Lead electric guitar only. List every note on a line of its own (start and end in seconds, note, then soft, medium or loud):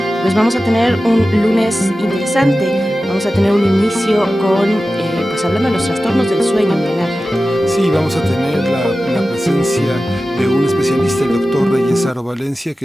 0.00 0.27 F4 medium
0.28 2.11 F4 medium
2.11 3.03 C5 loud
3.03 3.49 A#4 medium
3.49 4.28 A4 medium
4.26 4.56 G4 medium
4.56 5.19 F4 medium
5.17 6.12 A4 loud
6.09 6.72 G4 medium
6.70 7.02 A#4 loud
7.01 7.25 F4 medium
7.25 7.32 A4 medium
7.32 7.95 G4 medium
7.93 8.54 A#4 medium
8.54 8.97 C5 medium
8.97 9.08 A#4 medium
9.09 9.16 C5 medium
9.16 9.47 A#4 medium
9.47 9.77 G4 medium
9.77 10.38 F4 medium
10.39 12.11 G4 medium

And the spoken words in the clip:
Y pues vamos a tener un lunes interesante. Vamos a tener un inicio con, eh, pues hablando de los trastornos del sueño, Miguel Ángel. Sí, vamos a tener la, presencia de un especialista, el doctor Reyes Aro Valencia, que